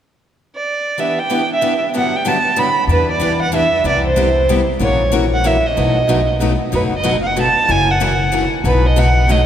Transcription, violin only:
0, 0, Header, 1, 2, 480
1, 0, Start_track
1, 0, Key_signature, 1, "minor"
1, 0, Tempo, 319489
1, 32, Time_signature, 3, 2, 24, 8
1, 14211, End_track
2, 0, Start_track
2, 0, Title_t, "Violin"
2, 0, Program_c, 0, 40
2, 832, Note_on_c, 0, 74, 77
2, 1502, Note_on_c, 0, 76, 68
2, 1525, Note_off_c, 0, 74, 0
2, 1788, Note_on_c, 0, 79, 71
2, 1811, Note_off_c, 0, 76, 0
2, 2254, Note_off_c, 0, 79, 0
2, 2293, Note_on_c, 0, 76, 83
2, 2715, Note_off_c, 0, 76, 0
2, 2965, Note_on_c, 0, 78, 74
2, 3248, Note_on_c, 0, 79, 74
2, 3271, Note_off_c, 0, 78, 0
2, 3420, Note_on_c, 0, 81, 81
2, 3442, Note_off_c, 0, 79, 0
2, 3889, Note_on_c, 0, 83, 83
2, 3911, Note_off_c, 0, 81, 0
2, 4263, Note_off_c, 0, 83, 0
2, 4394, Note_on_c, 0, 71, 80
2, 4643, Note_off_c, 0, 71, 0
2, 4673, Note_on_c, 0, 74, 74
2, 5102, Note_off_c, 0, 74, 0
2, 5136, Note_on_c, 0, 78, 86
2, 5302, Note_off_c, 0, 78, 0
2, 5345, Note_on_c, 0, 76, 85
2, 5772, Note_off_c, 0, 76, 0
2, 5821, Note_on_c, 0, 74, 78
2, 6075, Note_off_c, 0, 74, 0
2, 6109, Note_on_c, 0, 72, 75
2, 6992, Note_off_c, 0, 72, 0
2, 7254, Note_on_c, 0, 73, 74
2, 7686, Note_off_c, 0, 73, 0
2, 8021, Note_on_c, 0, 78, 79
2, 8207, Note_on_c, 0, 76, 79
2, 8230, Note_off_c, 0, 78, 0
2, 8503, Note_on_c, 0, 75, 75
2, 8526, Note_off_c, 0, 76, 0
2, 9449, Note_off_c, 0, 75, 0
2, 10143, Note_on_c, 0, 71, 74
2, 10265, Note_off_c, 0, 71, 0
2, 10441, Note_on_c, 0, 75, 83
2, 10799, Note_off_c, 0, 75, 0
2, 10854, Note_on_c, 0, 77, 57
2, 10914, Note_on_c, 0, 78, 77
2, 10936, Note_off_c, 0, 77, 0
2, 11084, Note_off_c, 0, 78, 0
2, 11130, Note_on_c, 0, 81, 94
2, 11582, Note_on_c, 0, 80, 93
2, 11605, Note_off_c, 0, 81, 0
2, 11883, Note_on_c, 0, 78, 80
2, 11906, Note_off_c, 0, 80, 0
2, 12823, Note_off_c, 0, 78, 0
2, 13027, Note_on_c, 0, 71, 78
2, 13309, Note_on_c, 0, 75, 76
2, 13332, Note_off_c, 0, 71, 0
2, 13498, Note_on_c, 0, 78, 87
2, 13521, Note_off_c, 0, 75, 0
2, 13986, Note_on_c, 0, 75, 80
2, 14008, Note_off_c, 0, 78, 0
2, 14211, Note_off_c, 0, 75, 0
2, 14211, End_track
0, 0, End_of_file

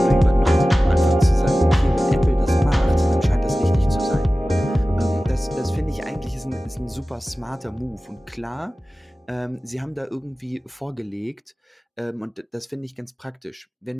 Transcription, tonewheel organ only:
0, 0, Header, 1, 2, 480
1, 0, Start_track
1, 0, Tempo, 504202
1, 1162, Time_signature, 4, 2, 24, 8
1, 13116, End_track
2, 0, Start_track
2, 0, Title_t, "Tonewheel organ"
2, 0, Program_c, 0, 16
2, 0, Note_on_c, 0, 53, 91
2, 0, Note_on_c, 0, 58, 85
2, 0, Note_on_c, 0, 60, 87
2, 0, Note_on_c, 0, 61, 89
2, 0, Note_on_c, 0, 67, 106
2, 412, Note_off_c, 0, 53, 0
2, 415, Note_off_c, 0, 58, 0
2, 417, Note_off_c, 0, 60, 0
2, 419, Note_off_c, 0, 61, 0
2, 422, Note_off_c, 0, 67, 0
2, 434, Note_on_c, 0, 53, 88
2, 438, Note_on_c, 0, 58, 86
2, 444, Note_on_c, 0, 60, 86
2, 448, Note_on_c, 0, 61, 87
2, 452, Note_on_c, 0, 67, 99
2, 1132, Note_off_c, 0, 53, 0
2, 1134, Note_off_c, 0, 58, 0
2, 1137, Note_off_c, 0, 60, 0
2, 1139, Note_off_c, 0, 61, 0
2, 1142, Note_off_c, 0, 67, 0
2, 1153, Note_on_c, 0, 53, 90
2, 1158, Note_on_c, 0, 58, 87
2, 1163, Note_on_c, 0, 60, 83
2, 1168, Note_on_c, 0, 61, 84
2, 1173, Note_on_c, 0, 67, 102
2, 2332, Note_off_c, 0, 53, 0
2, 2334, Note_off_c, 0, 58, 0
2, 2337, Note_off_c, 0, 60, 0
2, 2339, Note_off_c, 0, 61, 0
2, 2342, Note_off_c, 0, 67, 0
2, 2354, Note_on_c, 0, 53, 91
2, 2358, Note_on_c, 0, 58, 84
2, 2363, Note_on_c, 0, 60, 83
2, 2368, Note_on_c, 0, 61, 82
2, 2372, Note_on_c, 0, 67, 102
2, 3052, Note_off_c, 0, 53, 0
2, 3054, Note_off_c, 0, 58, 0
2, 3057, Note_off_c, 0, 60, 0
2, 3059, Note_off_c, 0, 61, 0
2, 3061, Note_off_c, 0, 67, 0
2, 3075, Note_on_c, 0, 56, 93
2, 3079, Note_on_c, 0, 58, 79
2, 3084, Note_on_c, 0, 60, 82
2, 3089, Note_on_c, 0, 63, 82
2, 3094, Note_on_c, 0, 67, 100
2, 4253, Note_off_c, 0, 56, 0
2, 4255, Note_off_c, 0, 58, 0
2, 4257, Note_off_c, 0, 60, 0
2, 4260, Note_off_c, 0, 63, 0
2, 4262, Note_off_c, 0, 67, 0
2, 4273, Note_on_c, 0, 56, 91
2, 4278, Note_on_c, 0, 58, 84
2, 4283, Note_on_c, 0, 60, 82
2, 4288, Note_on_c, 0, 63, 84
2, 4293, Note_on_c, 0, 67, 96
2, 4972, Note_off_c, 0, 56, 0
2, 4975, Note_off_c, 0, 58, 0
2, 4977, Note_off_c, 0, 60, 0
2, 4979, Note_off_c, 0, 63, 0
2, 4982, Note_off_c, 0, 67, 0
2, 4994, Note_on_c, 0, 56, 90
2, 4999, Note_on_c, 0, 58, 84
2, 5003, Note_on_c, 0, 60, 86
2, 5008, Note_on_c, 0, 63, 85
2, 5013, Note_on_c, 0, 67, 101
2, 6172, Note_off_c, 0, 56, 0
2, 6175, Note_off_c, 0, 58, 0
2, 6177, Note_off_c, 0, 60, 0
2, 6179, Note_off_c, 0, 63, 0
2, 6182, Note_off_c, 0, 67, 0
2, 6198, Note_on_c, 0, 56, 90
2, 6200, Note_on_c, 0, 58, 80
2, 6203, Note_on_c, 0, 60, 81
2, 6205, Note_on_c, 0, 63, 81
2, 6207, Note_on_c, 0, 67, 99
2, 6667, Note_off_c, 0, 56, 0
2, 6668, Note_off_c, 0, 58, 0
2, 6670, Note_off_c, 0, 60, 0
2, 6671, Note_off_c, 0, 63, 0
2, 6672, Note_off_c, 0, 67, 0
2, 6913, Note_on_c, 0, 53, 91
2, 6918, Note_on_c, 0, 58, 81
2, 6923, Note_on_c, 0, 60, 82
2, 6927, Note_on_c, 0, 61, 86
2, 6932, Note_on_c, 0, 67, 97
2, 8092, Note_off_c, 0, 53, 0
2, 8094, Note_off_c, 0, 58, 0
2, 8097, Note_off_c, 0, 60, 0
2, 8099, Note_off_c, 0, 61, 0
2, 8101, Note_off_c, 0, 67, 0
2, 8113, Note_on_c, 0, 53, 88
2, 8118, Note_on_c, 0, 58, 80
2, 8122, Note_on_c, 0, 60, 82
2, 8127, Note_on_c, 0, 61, 79
2, 8132, Note_on_c, 0, 67, 100
2, 8812, Note_off_c, 0, 53, 0
2, 8814, Note_off_c, 0, 58, 0
2, 8817, Note_off_c, 0, 60, 0
2, 8819, Note_off_c, 0, 61, 0
2, 8822, Note_off_c, 0, 67, 0
2, 8833, Note_on_c, 0, 53, 92
2, 8838, Note_on_c, 0, 58, 80
2, 8843, Note_on_c, 0, 60, 81
2, 8848, Note_on_c, 0, 61, 78
2, 8852, Note_on_c, 0, 67, 96
2, 10012, Note_off_c, 0, 53, 0
2, 10014, Note_off_c, 0, 58, 0
2, 10017, Note_off_c, 0, 60, 0
2, 10019, Note_off_c, 0, 61, 0
2, 10021, Note_off_c, 0, 67, 0
2, 10034, Note_on_c, 0, 53, 85
2, 10039, Note_on_c, 0, 58, 80
2, 10043, Note_on_c, 0, 60, 77
2, 10049, Note_on_c, 0, 61, 78
2, 10054, Note_on_c, 0, 67, 96
2, 10732, Note_off_c, 0, 53, 0
2, 10735, Note_off_c, 0, 58, 0
2, 10737, Note_off_c, 0, 60, 0
2, 10740, Note_off_c, 0, 61, 0
2, 10742, Note_off_c, 0, 67, 0
2, 13116, End_track
0, 0, End_of_file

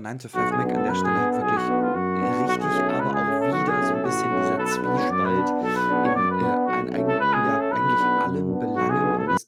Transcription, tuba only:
0, 0, Header, 1, 2, 480
1, 0, Start_track
1, 0, Tempo, 524934
1, 331, Time_signature, 2, 2, 24, 8
1, 8572, End_track
2, 0, Start_track
2, 0, Title_t, "Tuba"
2, 0, Program_c, 0, 58
2, 322, Note_on_c, 0, 35, 69
2, 808, Note_on_c, 0, 42, 70
2, 821, Note_off_c, 0, 35, 0
2, 1073, Note_off_c, 0, 42, 0
2, 1285, Note_on_c, 0, 35, 71
2, 1778, Note_on_c, 0, 42, 78
2, 1792, Note_off_c, 0, 35, 0
2, 2040, Note_off_c, 0, 42, 0
2, 2252, Note_on_c, 0, 35, 82
2, 2728, Note_on_c, 0, 37, 75
2, 2742, Note_off_c, 0, 35, 0
2, 2993, Note_off_c, 0, 37, 0
2, 3196, Note_on_c, 0, 35, 73
2, 3680, Note_off_c, 0, 35, 0
2, 3685, Note_on_c, 0, 33, 69
2, 3904, Note_off_c, 0, 33, 0
2, 3921, Note_on_c, 0, 35, 73
2, 4142, Note_off_c, 0, 35, 0
2, 4175, Note_on_c, 0, 35, 69
2, 4653, Note_on_c, 0, 42, 79
2, 4666, Note_off_c, 0, 35, 0
2, 4917, Note_off_c, 0, 42, 0
2, 5132, Note_on_c, 0, 35, 70
2, 5624, Note_on_c, 0, 42, 74
2, 5638, Note_off_c, 0, 35, 0
2, 5885, Note_off_c, 0, 42, 0
2, 6099, Note_on_c, 0, 35, 69
2, 6570, Note_on_c, 0, 37, 77
2, 6584, Note_off_c, 0, 35, 0
2, 6835, Note_off_c, 0, 37, 0
2, 7053, Note_on_c, 0, 35, 64
2, 7536, Note_on_c, 0, 42, 75
2, 7550, Note_off_c, 0, 35, 0
2, 7799, Note_off_c, 0, 42, 0
2, 8021, Note_on_c, 0, 35, 84
2, 8505, Note_on_c, 0, 42, 84
2, 8519, Note_off_c, 0, 35, 0
2, 8572, Note_off_c, 0, 42, 0
2, 8572, End_track
0, 0, End_of_file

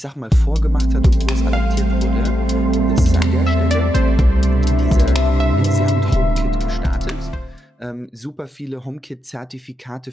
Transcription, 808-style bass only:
0, 0, Header, 1, 2, 480
1, 0, Start_track
1, 0, Key_signature, 0, "minor"
1, 0, Tempo, 483871
1, 315, Time_signature, 4, 2, 24, 8
1, 8964, End_track
2, 0, Start_track
2, 0, Title_t, "808-style bass"
2, 0, Program_c, 0, 38
2, 316, Note_on_c, 0, 33, 105
2, 1007, Note_off_c, 0, 33, 0
2, 1036, Note_on_c, 0, 33, 103
2, 2916, Note_off_c, 0, 33, 0
2, 2955, Note_on_c, 0, 40, 101
2, 3877, Note_off_c, 0, 40, 0
2, 3916, Note_on_c, 0, 33, 97
2, 4146, Note_off_c, 0, 33, 0
2, 4156, Note_on_c, 0, 36, 104
2, 4847, Note_off_c, 0, 36, 0
2, 4875, Note_on_c, 0, 36, 109
2, 5475, Note_on_c, 0, 43, 98
2, 5490, Note_off_c, 0, 36, 0
2, 6045, Note_off_c, 0, 43, 0
2, 6076, Note_on_c, 0, 26, 109
2, 6767, Note_off_c, 0, 26, 0
2, 6795, Note_on_c, 0, 26, 102
2, 7256, Note_off_c, 0, 26, 0
2, 7277, Note_on_c, 0, 26, 102
2, 7506, Note_off_c, 0, 26, 0
2, 7755, Note_on_c, 0, 26, 100
2, 7986, Note_off_c, 0, 26, 0
2, 8964, End_track
0, 0, End_of_file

